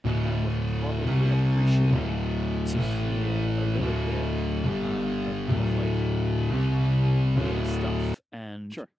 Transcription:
<<
  \new Staff \with { instrumentName = "Distorted electric guitar" } { \clef bass \time 4/4 \key c \mixolydian \tempo 4 = 88 <d, a, d>4. <c g c'>4~ <c g c'>16 <d, a, d>4~ <d, a, d>16 | <a, e a>4. <d, a, d>4~ <d, a, d>16 <g, d g>4~ <g, d g>16 | <d, a, d>4. <c g c'>4~ <c g c'>16 <d, a, d>4~ <d, a, d>16 | }
  \new Staff \with { instrumentName = "Distorted electric guitar" } { \clef bass \time 4/4 \key c \mixolydian <d, a, d>4. <c g c'>4~ <c g c'>16 <d, a, d>4~ <d, a, d>16 | <a, e a>4. <d, a, d>4~ <d, a, d>16 <g, d g>4~ <g, d g>16 | <d, a, d>4. <c g c'>4~ <c g c'>16 <d, a, d>4~ <d, a, d>16 | }
  \new Staff \with { instrumentName = "Picked electric bass" } { \clef bass \time 4/4 \key c \mixolydian d,,4. c,4~ c,16 d,,4~ d,,16 | a,,4. d,,4~ d,,16 g,,4~ g,,16 | d,,4. c,4~ c,16 d,,4~ d,,16 | }
>>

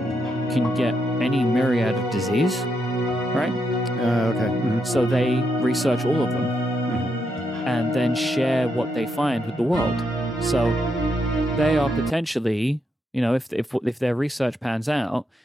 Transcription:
<<
  \new Staff \with { instrumentName = "Felt piano" } { \time 4/4 \key ces \lydian \tempo 4 = 99 r4 des'''2. | r4 <dis'' dis'''>2. | r1 | r1 |
r4. <bes'' bes'''>2 aes'''8 | }
  \new Staff \with { instrumentName = "Viola section" } { \time 4/4 \key ces \lydian << { fis''1~ | fis''1 | fis''1~ | fis''2.~ fis''8 r8 |
f''8 f''8 f''8 f''8 f''8 f''8 f''8 f''8 | } \\ { b'1~ | b'1 | dis''1 | f''2.~ f''8 r8 |
ees''8 ees''8 ees''8 ees''8 ees''8 ees''8 ees''8 ees''8 | } >> }
  \new Staff \with { instrumentName = "French horn section" } { \time 4/4 \key ces \lydian dis'2 fis'4 \tuplet 3/2 { b'8 bes'8 aes'8 } | fis'2 fis'4 dis'8 r8 | f'8 dis'4 des'8 b4. bes8 | ees'2. r4 |
r1 | }
  \new Staff \with { instrumentName = "Synth drone" } { \time 4/4 \key ces \lydian << { <fis' b'>1~ | <fis' b'>1 | dis''1 | <f bes'>1 |
<f' bes'>1 | } \\ { <fis b>1~ | <fis b>1 | <fis dis'>1~ | <fis dis'>1 |
<f ees'>1 | } >> }
  \new Staff \with { instrumentName = "Cello section" } { \time 4/4 \key ces \lydian b,1~ | b,1 | b,1 | ees2.~ ees8 r8 |
bes4 f'4 ees'4. bes8 | }
  \new Staff \with { instrumentName = "Double bass section" } { \clef bass \time 4/4 \key ces \lydian r1 | r1 | r1 | r1 |
bes,,4 bes,,4 bes,,4 bes,,4 | }
>>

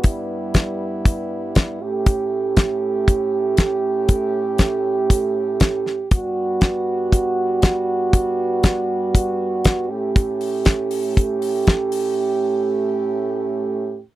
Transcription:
<<
  \new Staff \with { instrumentName = "French horn section" } { \time 4/4 \key a \mixolydian \tempo 4 = 119 <g, g b e'>2.~ <g, g b e'>8 <a, a cis' g'>8~ | <a, a cis' g'>1~ | <a, a cis' g'>1 | <g, g b fis'>1~ |
<g, g b fis'>2.~ <g, g b fis'>8 <a, a cis' g'>8~ | <a, a cis' g'>1~ | <a, a cis' g'>1 | }
  \new DrumStaff \with { instrumentName = "Drums" } \drummode { \time 4/4 <hh bd>4 <hh bd sn>4 <hh bd>4 <hh bd sn>4 | <hh bd>4 <hh bd sn>4 <hh bd>4 <hh bd sn>4 | <hh bd>4 <hh bd sn>4 <hh bd>4 <hh bd sn>8 sn8 | <hh bd>4 <hh bd sn>4 <hh bd>4 <hh bd sn>4 |
<hh bd>4 <hh bd sn>4 <hh bd>4 <hh bd sn>4 | <hh bd>8 hho8 <hh bd sn>8 hho8 <hh bd>8 hho8 <hh bd sn>8 hho8 | r4 r4 r4 r4 | }
>>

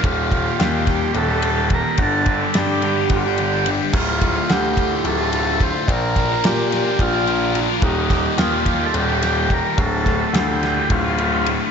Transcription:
<<
  \new Staff \with { instrumentName = "Transistor combo organ" } { \time 7/8 \key d \phrygian \tempo 4 = 108 f'4 g'4 a'4 bes'8 | a'4 g'4 g'32 f'32 g'8.~ g'32 r16. | f'4 g'4 a'4 c''8 | bes'4 g'4 f'4~ f'32 r16. |
ees'4 f'8.~ f'32 a'32 g'4 bes'8 | a'4 g'32 a'32 g'8. f'4~ f'32 r16. | }
  \new Staff \with { instrumentName = "Overdriven electric guitar" } { \clef bass \time 7/8 \key d \phrygian <ees, bes, ees g g'>8 <bes, ees g g'>16 <ees g g'>16 <ees, bes, ees g g'>8 <bes, ees g g'>16 <ees g g'>8 <ees g g'>16 <bes, ees g g'>8 <ees, bes, ees g g'>16 <ees g g'>16 | <g, d g d' g'>8 <d g d' g'>16 <g d' g'>16 <g, d g d' g'>8 <d g d' g'>16 <g d' g'>8 <g d' g'>16 <d g d' g'>8 <g, d g d' g'>16 <g d' g'>16 | <d, a, d a f'>8 <a, d a f'>16 <d a f'>16 <d, a, d a f'>8 <a, d a f'>16 <d a f'>8 <d a f'>16 <a, d a f'>8 <d, a, d a f'>16 <d a f'>16 | <bes, f bes d' f' bes'>8 <bes d' f' bes'>16 <bes d' f' bes'>16 <bes, f bes d' f' bes'>8 <bes d' f' bes'>16 <bes d' f' bes'>8 <bes d' f' bes'>16 <bes d' f' bes'>8 <bes, f bes d' f' bes'>16 <bes d' f' bes'>16 |
<ees, bes, ees g g'>8 <bes, ees g g'>16 <ees g g'>16 <ees, bes, ees g g'>8 <bes, ees g g'>16 <ees g g'>8 <ees g g'>16 <bes, ees g g'>8 <ees, bes, ees g g'>16 <ees g g'>16 | <d, a, d a f'>8 <a, d a f'>16 <d a f'>16 <d, a, d a f'>8 <a, d a f'>16 <d a f'>8 <d a f'>16 <a, d a f'>8 <d, a, d a f'>16 <d a f'>16 | }
  \new Staff \with { instrumentName = "Grand piano" } { \clef bass \time 7/8 \key d \phrygian ees,,4 ees,4 ees,,4. | g,,4 g,4 g,,4. | d,,4 d,4 d,,4. | bes,,4 bes,4 bes,,4. |
ees,,4 ees,4 ees,,4. | d,,4 d,4 d,,4. | }
  \new DrumStaff \with { instrumentName = "Drums" } \drummode { \time 7/8 <bd cymr>8 <bd cymr>8 <cymr sn>8 <bd cymr sn>8 cymr8 cymr8 <bd cymr>8 | <bd cymr>8 <bd cymr>8 <cymr sn>8 cymr8 <bd cymr>8 cymr8 cymr8 | <cymc bd>8 <bd cymr>8 <cymr sn>8 <bd cymr>8 cymr8 cymr8 <bd cymr>8 | <bd cymr>8 <bd cymr sn>8 <cymr sn>8 <cymr sn>8 <bd cymr>8 cymr8 cymr8 |
<bd cymr>8 <bd cymr sn>8 <cymr sn>8 <bd cymr sn>8 cymr8 <cymr sn>8 <bd cymr>8 | <bd cymr>8 <bd cymr sn>8 <cymr sn>8 <cymr sn>8 <bd cymr>8 cymr8 cymr8 | }
>>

